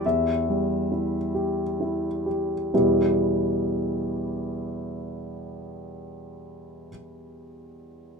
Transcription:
<<
  \new Staff \with { instrumentName = "Grand piano" } { \time 6/8 \key e \minor \tempo 4. = 44 <e, g'>8 g8 e'8 g'8 e'8 g'8 | r2. | r2. | }
  \new Staff \with { instrumentName = "Grand piano" } { \time 6/8 \key e \minor e''2~ e''8 r8 | <e, b, g b e' g'>2.~ | <e, b, g b e' g'>2. | }
>>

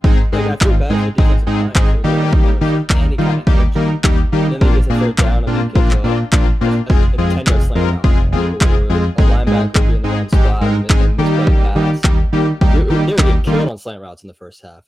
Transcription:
<<
  \new Staff \with { instrumentName = "Analog polysynth" } { \time 4/4 \key ees \major \tempo 4 = 105 <aes c' ees' aes'>16 r16 <aes c' ees' aes'>16 r16 <aes c' ees' f'>16 r16 <aes c' ees' aes'>16 r16 <aes c' ees' aes'>16 r16 <aes c' ees' aes'>16 r16 <aes c' ees' aes'>16 r16 <g bes ees' g'>8~ | <g bes ees' g'>8 <g bes ees' g'>16 r16 <g bes ees' bes'>16 r16 <g bes ees' f'>16 r16 <g bes ees' g'>16 r16 <g bes ees' bes'>16 r16 <g bes ees' g'>16 r16 <g bes ees' g'>16 r16 | <bes c' d' f'>16 r16 <bes c' d' aes'>16 r16 <bes c' d' f'>16 r16 <bes c' d' f'>16 r16 <bes c' d' f'>16 r16 <bes c' d' f'>16 r16 <bes c' d' f'>16 r16 <bes c' d' f'>16 r16 | <aes c' f' aes'>16 r16 <aes c' f' aes'>16 r16 <aes c' f' aes'>16 r16 <aes c' f' bes'>16 r16 <aes c' f' aes'>16 r16 <aes c' f' aes'>16 r16 <aes c' f' aes'>16 r16 <aes c' f' aes'>16 r16 |
<aes c' ees' aes'>16 r16 <aes c' ees' aes'>16 r16 <aes c' ees' aes'>16 r16 <aes c' ees' aes'>16 r16 <aes c' ees' g'>16 r16 <aes c' ees' bes'>16 r16 <aes c' ees' aes'>16 r16 <g bes ees' g'>8~ | <g bes ees' g'>8 <g bes ees' g'>16 r16 <g bes ees' g'>16 r16 <g bes ees' g'>16 r16 <g bes ees' g'>16 r16 <g bes ees' g'>16 r16 <g bes ees' g'>16 r16 <g bes ees' f'>16 r16 | }
  \new Staff \with { instrumentName = "Fingered electric bass" } { \clef bass \time 4/4 \key ees \major aes,,8 aes,8 aes,,8 aes,8 aes,,8 aes,8 aes,,8 ees8~ | ees8 ees8 ees,8 ees8 ees,8 ees8 ees,8 ees8 | bes,,8 bes,8 bes,,8 bes,8 bes,,8 bes,8 bes,,8 bes,8 | f,,8 f,8 f,,8 f,8 f,,8 f,8 f,,8 f,8 |
aes,,8 aes,8 aes,,8 aes,8 aes,,8 aes,8 aes,,8 ees8~ | ees8 ees8 ees,8 ees8 ees,8 ees8 ees,8 ees8 | }
  \new DrumStaff \with { instrumentName = "Drums" } \drummode { \time 4/4 bd4 <hc bd>4 bd4 <hc bd>4 | bd4 <hc bd>4 bd4 <hc bd>4 | bd4 <hc bd>4 bd16 hc8. <hc bd>4 | bd4 <hc bd>4 bd4 <hc bd>4 |
bd4 <hc bd>4 bd4 <hc bd>4 | bd4 <hc bd>4 bd4 <hc bd>4 | }
>>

